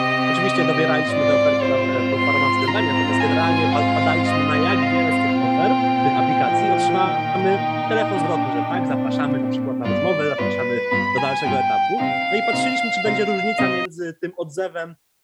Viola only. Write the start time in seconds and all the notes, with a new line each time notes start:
Already playing: C4
1.10 C4
6.49 F3
7.04 D#3
7.60 D#4
8.16 D4
8.72 C4
9.85 B3
10.39 B3
10.91 B3
11.45 B3
11.99 C4
12.53 C4
13.05 C4
13.59 C4